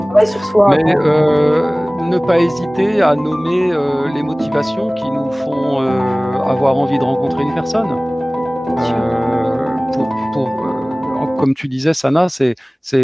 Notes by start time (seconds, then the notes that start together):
Already playing: G2
0.00 A5
0.10 B3 B4
0.19 A5
0.31 B5
0.42 C6
0.54 B5
0.65 A5
0.72 B3 G5
0.86 D3 A5
0.96 B5
1.01 B3
1.08 A5
1.15 D3 G5
1.28 E2 B5
1.39 B4
1.44 B3
1.51 B5
1.63 G5
1.76 A5
1.88 B5
1.98 G5
2.08 B3
2.12 B4
2.23 B2 B5
2.38 B3 C6
2.48 B5
2.59 B2
2.63 G5
2.77 E2 A5
2.92 C4 C5
3.06 A5
3.18 C6
3.32 D6
3.46 C6
3.61 A5
3.75 G5
3.88 C4 A5
3.99 B5
4.05 E3
4.13 A5
4.22 C4
4.26 G5
4.39 A2 E5
4.52 B5
4.65 E5
4.77 C5
4.89 E5
5.02 C4 B5
5.14 E5
5.26 C5
5.40 E5
5.52 C4 B5
5.63 E5
5.76 C5
5.87 G2 G5
6.00 A5
6.11 G5
6.23 B4
6.33 G5
6.43 B3 A5
6.56 G5
6.69 B4
6.80 G5
6.93 A5
6.98 B3
7.03 G5
7.15 B4
7.26 E2 G5
7.37 B5
7.49 G5
7.62 B4
7.74 G5
7.84 B5
7.90 B3
7.97 G5
8.09 B4
8.21 G5
8.34 B3 B5
8.45 G5
8.56 B4
8.67 E2 G5
8.77 A5
8.90 G5
9.00 C5
9.12 G5
9.23 C4 A5
9.33 G5
9.44 C5
9.55 G5
9.66 C4 A5
9.78 G5
9.88 C5
10.00 A2 A5
10.11 B5
10.22 A5
10.34 C5
10.46 A5
10.58 B5
10.62 C4
10.69 A5
10.82 C5
10.91 A5
11.03 B5
11.08 C4
11.16 A5
11.27 C5
11.38 G2 A5